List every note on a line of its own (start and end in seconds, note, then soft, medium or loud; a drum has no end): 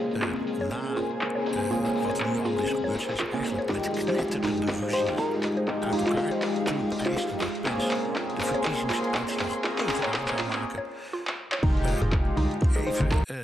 0.00 1.17 G#3 medium
0.00 0.94 A#3 medium
0.00 0.94 C4 medium
0.00 0.94 C#4 medium
0.00 1.17 F4 medium
0.00 0.94 G#4 loud
0.00 3.68 G#4 medium
0.00 3.65 A#4 medium
0.00 3.65 C5 medium
0.00 0.89 D#5 medium
0.00 3.65 G#5 medium
0.06 5.07 A#4 medium
0.11 closed hi-hat soft
0.11 closed hi-hat medium
0.22 0.30 F4 medium
0.22 clap loud
0.22 closed hi-hat medium
0.33 4.31 C5 medium
0.33 closed hi-hat soft
0.47 closed hi-hat medium
0.47 open hi-hat loud
0.61 0.67 C#5 medium
0.61 closed hi-hat medium
0.66 3.69 G#5 medium
0.72 closed hi-hat medium
0.96 1.68 A#3 medium
0.96 1.68 C4 medium
0.96 1.68 C#4 medium
0.96 1.04 F4 medium
0.96 1.69 G#4 medium
0.96 closed hi-hat medium
0.96 open hi-hat loud
1.10 closed hi-hat medium
1.21 clap loud
1.21 closed hi-hat medium
1.35 1.41 C#5 medium
1.35 snare soft
1.46 snare loud
1.46 closed hi-hat medium
1.46 open hi-hat loud
1.60 snare soft
1.60 closed hi-hat medium
1.71 2.92 A#3 loud
1.71 2.92 C4 medium
1.71 2.92 C#4 medium
1.71 1.79 F4 medium
1.71 2.92 G#4 loud
1.71 closed hi-hat medium
1.85 snare loud
1.85 closed hi-hat soft
1.85 closed hi-hat medium
1.95 snare soft
1.95 open hi-hat loud
2.10 2.16 C#5 medium
2.10 closed hi-hat medium
2.20 clap loud
2.20 closed hi-hat medium
2.34 snare soft
2.34 closed hi-hat soft
2.45 2.53 F4 medium
2.45 closed hi-hat medium
2.45 open hi-hat loud
2.59 closed hi-hat medium
2.59 closed hi-hat soft
2.71 open hi-hat medium
2.84 2.90 C#5 medium
2.94 snare medium
2.94 closed hi-hat medium
2.94 open hi-hat loud
3.09 snare medium
3.09 closed hi-hat medium
3.20 3.27 F4 medium
3.20 snare medium
3.20 clap loud
3.20 closed hi-hat medium
3.33 3.67 A#3 medium
3.33 3.67 C4 medium
3.33 3.67 C#4 medium
3.33 3.67 G#4 medium
3.33 closed hi-hat soft
3.43 snare loud
3.43 closed hi-hat medium
3.43 open hi-hat loud
3.58 3.64 C#5 medium
3.58 closed hi-hat medium
3.58 closed hi-hat soft
3.69 4.00 F1 loud
3.69 4.91 G#3 loud
3.69 10.60 G#3 medium
3.69 4.91 D#4 medium
3.69 3.77 D#4 medium
3.69 8.63 D#4 medium
3.69 7.37 F4 medium
3.69 4.91 F4 medium
3.69 4.91 G4 loud
3.69 10.64 G#4 medium
3.69 7.37 D#5 medium
3.69 7.37 G5 medium
3.69 kick loud
3.69 clap soft
3.69 closed hi-hat medium
3.83 8.60 G#3 medium
3.83 snare soft
3.83 closed hi-hat medium
3.94 closed hi-hat medium
3.94 open hi-hat loud
4.08 4.38 F1 loud
4.08 4.14 C5 medium
4.08 clap soft
4.08 closed hi-hat medium
4.08 closed hi-hat soft
4.18 kick loud
4.18 snare loud
4.18 closed hi-hat medium
4.33 closed hi-hat soft
4.33 closed hi-hat medium
4.44 4.53 C2 medium
4.44 4.51 D#4 medium
4.44 clap soft
4.44 closed hi-hat medium
4.44 open hi-hat loud
4.58 closed hi-hat medium
4.68 kick loud
4.68 clap soft
4.68 closed hi-hat medium
4.73 8.92 F5 medium
4.82 4.88 C5 medium
4.93 5.65 G#3 medium
4.93 5.65 D#4 medium
4.93 5.65 F4 medium
4.93 5.65 G4 medium
4.93 5.08 C5 medium
4.93 closed hi-hat medium
4.93 open hi-hat loud
5.07 5.14 G#1 medium
5.07 clap soft
5.07 closed hi-hat medium
5.18 5.26 D#4 medium
5.18 5.33 A#4 medium
5.18 kick loud
5.18 snare loud
5.18 closed hi-hat medium
5.32 snare soft
5.43 clap medium
5.43 closed hi-hat medium
5.43 open hi-hat loud
5.57 5.63 C5 medium
5.57 closed hi-hat medium
5.67 5.99 F1 loud
5.67 6.89 G#3 loud
5.67 6.89 D#4 medium
5.67 6.89 F4 medium
5.67 6.89 G4 loud
5.67 kick loud
5.67 clap medium
5.67 closed hi-hat medium
5.82 closed hi-hat medium
5.92 6.00 D#4 medium
5.92 snare medium
5.92 closed hi-hat medium
5.92 open hi-hat loud
6.06 6.36 F1 loud
6.06 6.13 F4 medium
6.06 clap medium
6.06 closed hi-hat medium
6.17 6.26 F4 medium
6.17 kick loud
6.17 snare loud
6.17 closed hi-hat medium
6.31 6.37 C5 medium
6.31 snare soft
6.31 closed hi-hat medium
6.42 6.51 C2 medium
6.42 clap medium
6.42 closed hi-hat medium
6.42 open hi-hat loud
6.56 closed hi-hat medium
6.56 closed hi-hat soft
6.66 6.75 D#4 medium
6.66 kick loud
6.66 clap medium
6.66 open hi-hat medium
6.91 7.40 G#3 medium
6.91 7.40 D#4 medium
6.91 7.40 F4 medium
6.91 7.40 G4 medium
6.91 kick medium
6.91 closed hi-hat medium
6.91 open hi-hat loud
7.06 7.13 G#1 medium
7.06 7.13 F4 medium
7.06 7.12 C5 medium
7.06 clap medium
7.16 7.25 F4 medium
7.16 kick loud
7.16 snare loud
7.16 closed hi-hat medium
7.30 closed hi-hat soft
7.41 7.49 F4 medium
7.41 10.60 C5 medium
7.41 10.60 A#5 medium
7.41 clap medium
7.41 closed hi-hat medium
7.41 open hi-hat loud
7.55 closed hi-hat medium
7.55 closed hi-hat soft
7.66 7.97 A#1 loud
7.66 8.87 A#3 loud
7.66 8.87 C4 medium
7.66 8.87 C#4 medium
7.66 8.88 G#4 loud
7.66 kick loud
7.66 clap medium
7.66 closed hi-hat medium
7.80 7.86 C#5 medium
7.80 snare soft
7.80 closed hi-hat medium
7.88 10.64 G#5 medium
7.88 clap medium
7.88 closed hi-hat medium
7.88 open hi-hat loud
7.97 10.64 A#4 medium
8.05 8.34 A#1 loud
8.05 closed hi-hat medium
8.05 closed hi-hat soft
8.10 10.64 C6 medium
8.15 8.23 F4 medium
8.15 kick loud
8.15 snare loud
8.15 clap medium
8.15 closed hi-hat medium
8.30 closed hi-hat medium
8.30 closed hi-hat soft
8.40 8.50 F1 medium
8.40 clap medium
8.40 closed hi-hat medium
8.40 open hi-hat loud
8.54 8.60 C#5 medium
8.54 closed hi-hat medium
8.65 kick loud
8.65 clap medium
8.65 closed hi-hat medium
8.90 9.62 A#3 medium
8.90 9.62 C4 medium
8.90 9.62 C#4 medium
8.90 8.98 F4 medium
8.90 9.62 G#4 medium
8.90 snare loud
8.90 clap medium
8.90 closed hi-hat medium
8.90 open hi-hat loud
9.04 9.11 C#2 medium
9.04 closed hi-hat soft
9.04 closed hi-hat medium
9.15 kick loud
9.15 snare loud
9.15 clap medium
9.15 closed hi-hat medium
9.29 9.35 C#5 medium
9.29 snare soft
9.39 clap medium
9.39 closed hi-hat medium
9.39 open hi-hat loud
9.54 closed hi-hat medium
9.64 9.95 A#1 loud
9.64 10.63 A#3 loud
9.64 10.64 C4 medium
9.64 10.64 C#4 medium
9.64 9.72 F4 medium
9.64 10.64 G#4 loud
9.64 kick loud
9.64 clap medium
9.64 closed hi-hat medium
9.78 clap medium
9.78 closed hi-hat soft
9.89 snare soft
9.89 clap loud
9.89 closed hi-hat medium
9.89 open hi-hat loud
10.03 10.33 A#1 loud
10.03 10.09 C#5 medium
10.03 clap medium
10.03 closed hi-hat medium
10.14 kick loud
10.14 snare loud
10.14 clap loud
10.14 closed hi-hat medium
10.28 snare soft
10.28 clap medium
10.28 closed hi-hat medium
10.38 10.46 F4 medium
10.38 clap loud
10.38 closed hi-hat medium
10.38 open hi-hat loud
10.52 clap medium
10.52 closed hi-hat soft
10.52 closed hi-hat medium
10.78 10.83 C#5 medium
11.13 11.21 F4 medium
11.27 clap medium
11.52 11.58 C#5 medium
11.52 clap loud
11.62 11.94 F1 loud
11.62 12.84 G#3 loud
11.62 13.24 G#3 medium
11.62 12.84 D#4 medium
11.62 11.67 D#4 loud
11.62 13.24 D#4 medium
11.62 13.24 F4 medium
11.62 12.84 F4 medium
11.62 12.84 G4 loud
11.62 13.24 D#5 medium
11.62 13.24 G5 medium
11.62 kick loud
11.62 closed hi-hat medium
11.62 crash loud
11.62 high conga medium
11.77 snare soft
11.77 closed hi-hat medium
11.87 closed hi-hat medium
11.87 open hi-hat loud
12.01 12.31 F1 loud
12.01 12.07 G#4 medium
12.01 closed hi-hat soft
12.01 closed hi-hat medium
12.01 low conga medium
12.12 13.24 F5 medium
12.12 kick loud
12.12 snare loud
12.12 clap loud
12.12 closed hi-hat medium
12.26 closed hi-hat soft
12.26 closed hi-hat medium
12.34 12.46 C2 loud
12.34 13.24 G#3 medium
12.34 12.42 D#4 loud
12.34 closed hi-hat medium
12.34 open hi-hat loud
12.34 high conga medium
12.51 13.24 G5 medium
12.51 closed hi-hat medium
12.62 kick loud
12.62 closed hi-hat medium
12.76 12.82 G#4 medium
12.86 13.24 G#3 medium
12.86 13.24 D#4 medium
12.86 13.24 F4 medium
12.86 13.24 G4 medium
12.86 13.01 C5 medium
12.86 closed hi-hat medium
12.86 open hi-hat loud
13.00 13.24 G#1 medium
13.00 finger snap medium
13.00 closed hi-hat medium
13.00 high conga loud
13.11 13.16 D#4 loud
13.11 13.24 A#4 medium
13.11 kick loud
13.11 snare loud
13.11 clap loud
13.11 closed hi-hat medium